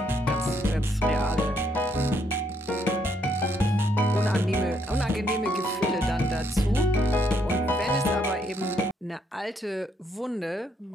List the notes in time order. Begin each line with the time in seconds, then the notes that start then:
Already playing: D#5 F#5 A#5 D#6
0.08 A#1, low agogo, short guiro
0.27 C#5 F#5 A#5 C#6, high conga, low conga, low agogo, long guiro, claves
0.46 F#3 C#4 F4, high conga, low conga
0.64 G#1, high conga, low timbale, low agogo, short guiro
0.83 high conga, short guiro
1.01 G#3 B3 D#4 B4 D#5 G#5 B5, high conga, low agogo, long guiro, claves
1.20 high conga, low agogo
1.38 C#5 C#6, high conga, low timbale, short guiro
1.56 D#2, high conga, low agogo, short guiro, claves
1.75 B4 D#5 G#5 B5, high conga, low agogo, long guiro
1.93 C#2 G#3 B3 D#4, high conga, low agogo
2.12 D#2, high conga, low timbale, short guiro
2.31 low agogo, short guiro, claves
2.49 high conga, long guiro
2.68 F#3 C#4 F4 A#4, high conga, low agogo
2.87 C#5, high conga, low timbale, low agogo, short guiro, claves
3.04 F#2 F5, low agogo, short guiro
3.23 F#5, high conga, low conga, low agogo, long guiro, claves
3.41 F#3 C#4 F4 G5, high conga
3.60 G#2 G#5, high conga, low timbale, low agogo, short guiro
3.79 A#5, high conga, short guiro
3.97 G#3 B3 D#4 B5, high conga, low agogo, long guiro, claves
4.16 D#5, high conga, low agogo
4.35 high conga, low timbale, short guiro
4.53 D#2 G#3 B3 D#4, high conga, low agogo, short guiro, claves
4.72 high conga, low agogo, long guiro
4.90 C#2, high conga, low agogo
5.08 D#2, high conga, low timbale, short guiro
5.27 C6, low agogo, short guiro, claves
5.45 F#3 C#4 F4 C#6, high conga, long guiro
5.64 B5, high conga, low agogo
5.82 A#5, high conga, low timbale, low agogo, short guiro, claves
6.01 A#1 F#5, low agogo, short guiro
6.19 high conga, low conga, low agogo, long guiro, claves
6.38 high conga
6.57 G#1, high conga, low timbale, low agogo, short guiro
6.75 F#4 F#5, high conga, short guiro
6.94 G#3 B3 D#4, high conga, low agogo, long guiro, claves
7.12 G#4 B4 D#5 G#5, high conga, low agogo
7.31 high conga, low timbale, short guiro
7.49 D#2 G#3 B3 D#4, high conga, low agogo, short guiro, claves
7.68 B4 D#5 G#5 B5, high conga, low agogo, long guiro
7.87 C#2 B4 D#5 G#5 B5, high conga, low agogo
8.05 D#2 G#4 B4 D#5 G#5, high conga, low timbale, short guiro
8.24 low agogo, short guiro, claves
8.42 high conga, long guiro
8.61 F#3 C#4 F4, high conga, low agogo
8.78 high conga, low timbale, low agogo, short guiro, claves